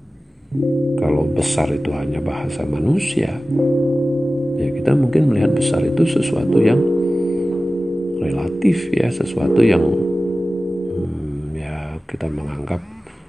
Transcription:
0.52 C#3 C#4
0.57 D#4 F4
0.63 C5
3.49 C#3 C#4
3.54 D#4 F4
3.59 C5
5.37 C#3 C#4 D#4 F4
5.42 C5
6.44 F#3 C#4
6.49 F4 G#4
6.55 A#4
9.40 F#3 C#4
9.45 F4 G#4
9.50 A#4

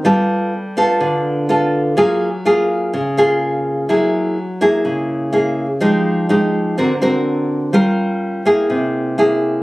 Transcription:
0.05 G3 B3 F4 A4
0.77 B3 F4 A4
1.00 D3
1.49 B3 F4 A4
1.97 F#3 A#3 F4 G#4
2.45 A#3 F4 G#4
2.93 C#3
3.17 A#3 F4 G#4
3.89 F#3 A#3 E4 G#4
4.61 A#3 E4 G#4
4.85 C#3
5.32 A#3 E4 G#4
5.80 F3 G#3 D#4 G4
6.29 G#3 D#4 G4
6.78 D3 C4 F#4 A#4
7.02 C4 F#4 A#4
7.73 G3 C#4 F4 A#4
8.45 A#3 E4 G#4
8.70 C3
9.18 A#3 E4 G#4

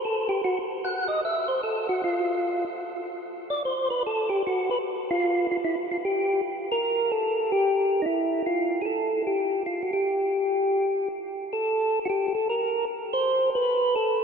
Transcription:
0.05 A4
0.29 G4
0.44 F#4
0.85 F#5
1.08 D#5
1.25 E5
1.48 C5
1.63 A4
1.89 F#4
2.04 F4
3.50 D5
3.65 C5
3.90 B4
4.07 A4
4.29 G4
4.47 F#4
4.71 B4
5.11 F4
5.51 F4
5.64 E4
5.92 F4
6.05 G4
6.72 A#4
7.12 A4
7.52 G4
8.02 D#4 E4
8.46 F4
8.82 G#4
8.86 A4
9.27 G4
9.66 F4
9.83 F#4
9.93 G4
11.53 A4
12.05 F#4
12.10 G4
12.28 G4
12.35 A4
12.49 A#4
13.13 C5
13.55 B4
13.96 A4

